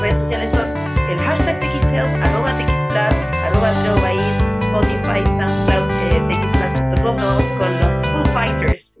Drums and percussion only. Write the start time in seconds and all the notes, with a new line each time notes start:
0.11 kick, closed hi-hat
0.33 open hi-hat
0.53 kick, snare, closed hi-hat
0.75 open hi-hat
0.96 kick
1.18 open hi-hat
1.39 kick, snare, closed hi-hat
1.61 open hi-hat
1.82 kick, closed hi-hat
2.04 open hi-hat
2.25 kick, snare, closed hi-hat
2.47 open hi-hat
2.68 kick, closed hi-hat
2.90 open hi-hat
3.11 kick, snare, closed hi-hat
3.33 open hi-hat
3.54 kick, crash
3.76 hi-hat pedal, open hi-hat
3.97 kick, snare, hi-hat pedal, open hi-hat
4.19 hi-hat pedal, open hi-hat
4.40 kick
4.62 hi-hat pedal, open hi-hat
4.83 kick, snare, hi-hat pedal, open hi-hat
5.04 hi-hat pedal, open hi-hat
5.26 kick, hi-hat pedal, open hi-hat
5.47 hi-hat pedal, open hi-hat
5.68 kick, snare, hi-hat pedal, open hi-hat
5.90 hi-hat pedal, open hi-hat
6.11 kick, hi-hat pedal, open hi-hat
6.33 hi-hat pedal, open hi-hat
6.54 kick, snare, hi-hat pedal, open hi-hat
6.76 hi-hat pedal, open hi-hat
6.97 kick, hi-hat pedal, open hi-hat
7.18 hi-hat pedal, open hi-hat
7.39 kick, snare
7.61 hi-hat pedal, open hi-hat
7.82 kick, hi-hat pedal, open hi-hat
8.04 hi-hat pedal, open hi-hat
8.25 kick, snare, hi-hat pedal, open hi-hat
8.47 hi-hat pedal, open hi-hat
8.68 kick, hi-hat pedal, open hi-hat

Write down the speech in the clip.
redes sociales son el hashtag TXHealth, arroba TXPlus, arroba Andreo Baid, Spotify, SoundCloud, eh, TXPlus.com. Nos vamos con los Foo Fighters